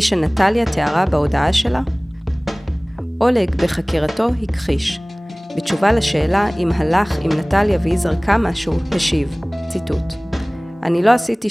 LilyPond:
<<
  \new Staff \with { instrumentName = "Grand piano" } { \clef bass \time 4/4 \key a \phrygian \tempo 4 = 149 r1 | r1 | r1 | f4 f8 d'8 f4 f8 f'8 |
f4 f8 d'8 f4 f8 f'8 | e4 e8 c'8 e4 e8 e''8 | e4 e8 c'8 e4 e8 e''8 | }
  \new Staff \with { instrumentName = "808-style bass" } { \clef bass \time 4/4 \key a \phrygian d,8 d,4 d4 f,8 d,8 d,8 | a,,8 a,,4 g,,4 a,,8. e,8.~ | e,8 a,,8. c,16 a,,8 r8 a,,8 a,,8 d,8 | r2 r8 d8. d,8.~ |
d,8 d,4 d4 f,8 d,8 d,8 | a,,8 a,,4 g,,4 a,,8. e,8.~ | e,8 a,,8. c,16 a,,8 r2 | }
  \new DrumStaff \with { instrumentName = "Drums" } \drummode { \time 4/4 r8 bd16 sn16 r8 <bd sn>8 sn8 bd8 bd8 bd8 | bd8 bd8 r8 bd8 sn8 bd8 r4 | r8 bd16 sn16 r8 <bd sn>8 sn8 bd8 bd8 bd8 | hh8 hh8 \tuplet 3/2 { hh16 hh16 hh16 hh16 hh16 hh16 sn16 hh16 hh16 <hh bd>16 r16 r16 } hh16 bd16 hh32 hh32 hh32 hh32 |
hh8 <hh bd>8 hh8 <hho bd sn>8 \tuplet 3/2 { <hhp sn>16 r16 r16 <hh bd>16 hh16 hh16 } <hh bd>8 <hh bd>8 | <hh bd>8 <hh bd>8 \tuplet 3/2 { hh16 hh16 hh16 <hh bd>16 hh16 hh16 sn16 hh16 hh16 <hh bd>16 r16 r16 } hh8 hh32 hh32 hh32 hh32 | hh8 <hh bd>8 hh8 <bd sn>16 hh16 r4 r4 | }
>>